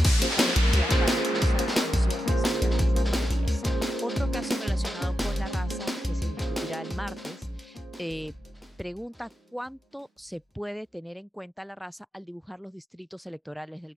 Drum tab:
CC |x-------------------------------|--------------------------------|--------------------------------|--------------------------------|
HH |x---x---x---x---x---x---x---x---|x---x---x---x---x-x-x---x---x---|x---x---x---x---x---x---x---x---|x---x---x---x---x---x---x---x---|
SD |------o-o-o---------o---o-o---o-|------o-o---------------o-o---o-|------o-o-o---------o---o-o---o-|------o-o-o-----o-o-----o-o---o-|
BD |o-------------------o-----------|o-----------o-------o-----------|o-------------------o-----------|o-----------o-------o-----------|

CC |--------------------------------|--------------------------------|--------------------------------|--------------------------------|
HH |x---x---x---x---x---x---x---x---|x---x---x---x---x-x-x---x---x---|x---x---x---x---x---xxx-x---x---|x---x---x---x---x-x-x---x---x---|
SD |------o-o-o---------o---o-o---o-|------o-o---------------o-o---o-|------o-o-o---------ooo-o-o---o-|------o-o---------------o---o---|
BD |o-------------------o-----------|o-----------o-------o-----------|o-------------------o-----------|o-----------o-------o-----------|